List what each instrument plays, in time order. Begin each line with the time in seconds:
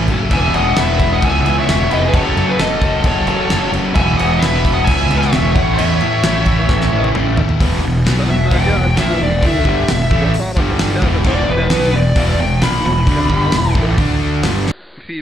Already playing: overdriven electric guitar E3
0.08 fingered electric bass F#1, overdriven electric guitar A3 C#4 E4, kick, crash
0.31 fingered electric bass E1, distorted electric guitar E2 B2, overdriven electric guitar E3 G#3 B3 E4, lead electric guitar E5 G#5, kick, crash
0.53 fingered electric bass E1, overdriven electric guitar G#3 B3 E4, lead electric guitar D#5 F#5, crash
0.76 fingered electric bass E1, overdriven electric guitar E3 G#3 B3, lead electric guitar B4 E5, snare, crash
0.80 overdriven electric guitar E4
0.99 distorted electric guitar E2 B2 E3 G#3 B3 E4, kick, crash
1.13 lead electric guitar D#5 F#5
1.22 fingered electric bass C#2, lead electric guitar E5 G#5, kick, crash
1.45 fingered electric bass C#2, overdriven electric guitar G#3 B3 E4, crash
1.59 lead electric guitar C#5 E5
1.68 fingered electric bass E1, overdriven electric guitar E3 G#3 B3 E4, snare, crash
1.90 fingered electric bass F1, overdriven electric guitar B3 E4, lead electric guitar B4 D#5, crash
1.95 overdriven electric guitar G#3
2.05 lead electric guitar G#4 B4
2.13 fingered electric bass F#1, distorted electric guitar F#2 C#3, overdriven electric guitar F#3 A3 C#4, lead electric guitar A4 C#5, kick, crash
2.18 overdriven electric guitar F#4
2.37 fingered electric bass F#2, overdriven electric guitar C#4 F#4, crash
2.41 overdriven electric guitar A3
2.48 lead electric guitar G#4 B4
2.58 fingered electric bass F#1, overdriven electric guitar F#3 A3 C#4 F#4, lead electric guitar A4 D#5, snare, crash
2.81 distorted electric guitar F#2 C#3 F#3 A3 C#4 F#4, kick, crash
3.04 fingered electric bass F#1, lead electric guitar A4 C#5, kick, crash
3.27 fingered electric bass F#1, overdriven electric guitar A3 C#4 F#4, lead electric guitar A4 C#5, crash
3.50 fingered electric bass F#1, overdriven electric guitar F#3 A3 C#4, snare, crash
3.54 overdriven electric guitar F#4
3.73 fingered electric bass F#1, overdriven electric guitar A3 C#4 F#4, crash
3.95 fingered electric bass E1, distorted electric guitar E2 B2, overdriven electric guitar E3 G#3 B3 E4, lead electric guitar E5 G#5, kick, crash
4.17 fingered electric bass E1, overdriven electric guitar B3 E4, lead electric guitar D#5 F#5, crash
4.22 overdriven electric guitar G#3
4.39 fingered electric bass E1, overdriven electric guitar E3 G#3, lead electric guitar B4 E5, snare, crash
4.43 overdriven electric guitar B3 E4
4.64 distorted electric guitar E2 B2 E3 G#3 B3 E4, kick, crash
4.73 lead electric guitar D#5 F#5
4.84 fingered electric bass C#2, lead electric guitar E5 G#5, kick, crash
5.08 fingered electric bass C#2, overdriven electric guitar G#3 B3 E4, crash
5.18 lead electric guitar C#5 E5, snare
5.32 fingered electric bass E1, overdriven electric guitar E3 G#3 B3 E4, snare, crash
5.53 fingered electric bass A1, distorted electric guitar A2, overdriven electric guitar C#4 E4, lead electric guitar C#5 F#5, kick, crash
5.58 overdriven electric guitar A2 E3 A3
5.75 overdriven electric guitar A2, lead electric guitar C#5 E5, crash
5.79 fingered electric bass E2, overdriven electric guitar E3 A3 C#4 E4
6.00 fingered electric bass A2, overdriven electric guitar A3 C#4 E4, crash
6.23 fingered electric bass A1, overdriven electric guitar A2 E3 A3 C#4 E4, snare, crash
6.46 kick, crash
6.69 fingered electric bass A1, kick, snare
6.81 snare
6.92 fingered electric bass A1, overdriven electric guitar A3 C#4 E4
7.04 high tom
7.14 fingered electric bass A1, overdriven electric guitar E3 A3 C#4 E4, mid tom
7.37 fingered electric bass D#2, overdriven electric guitar A3 C#4 E4, floor tom
7.49 floor tom
7.59 fingered electric bass E1, overdriven electric guitar E2 B2 E3, kick, open hi-hat
7.83 fingered electric bass E1, overdriven electric guitar E2 B2
8.05 fingered electric bass B1, overdriven electric guitar B2 F#3 B3, snare, open hi-hat
8.29 fingered electric bass E1, overdriven electric guitar E2 B2, lead electric guitar E5
8.50 fingered electric bass E1, overdriven electric guitar E2 B2 E3, lead electric guitar G5, kick, open hi-hat
8.74 fingered electric bass E1, overdriven electric guitar E2 B2
8.96 fingered electric bass A#1, overdriven electric guitar A#2 F3 A#3, lead electric guitar E5, snare, open hi-hat
9.19 fingered electric bass E1, overdriven electric guitar E2 B2, lead electric guitar D5
9.42 fingered electric bass D2, overdriven electric guitar D3 A3 D4, kick, open hi-hat
9.46 lead electric guitar E5
9.65 fingered electric bass G1, overdriven electric guitar G2 D3 G3, kick
9.87 fingered electric bass E1, overdriven electric guitar E2 B2, snare, open hi-hat
10.10 fingered electric bass A1, overdriven electric guitar A2 E3 A3, kick
10.33 muted overdriven electric guitar stroke, muted distorted electric guitar stroke, muted fingered electric bass stroke, open hi-hat
10.57 fingered electric bass G1, overdriven electric guitar G2 D3 G3, kick
10.79 snare, open hi-hat
11.01 fingered electric bass E1, overdriven electric guitar E2 B2 E3, kick
11.24 fingered electric bass E1, overdriven electric guitar E2 B2 E3, lead electric guitar D5, kick, crash
11.48 fingered electric bass E1, overdriven electric guitar E2 B2, lead electric guitar B4
11.70 fingered electric bass B1, overdriven electric guitar B2 F#3 B3, snare, open hi-hat
11.83 snare
11.93 fingered electric bass E1, overdriven electric guitar E2 B2, lead electric guitar D5
12.16 fingered electric bass E1, overdriven electric guitar E2 B2 E3, kick, open hi-hat
12.38 fingered electric bass E1, overdriven electric guitar E2 B2, lead electric guitar G5
12.61 fingered electric bass A#1, overdriven electric guitar A#2 F3 A#3, lead electric guitar B5, snare, open hi-hat
12.84 fingered electric bass E1, overdriven electric guitar E2 B2, lead electric guitar B5
13.07 fingered electric bass D2, overdriven electric guitar D3 A3 D4, kick, open hi-hat
13.30 fingered electric bass G1, overdriven electric guitar G2 D3 G3, kick
13.52 fingered electric bass E1, overdriven electric guitar E2 B2, snare, open hi-hat
13.75 fingered electric bass A1, overdriven electric guitar A2 E3 A3, kick
13.97 fingered electric bass D2, overdriven electric guitar D3 A3 D4, kick, open hi-hat
14.43 fingered electric bass G1, overdriven electric guitar G2 D3 G3, snare, open hi-hat
14.67 snare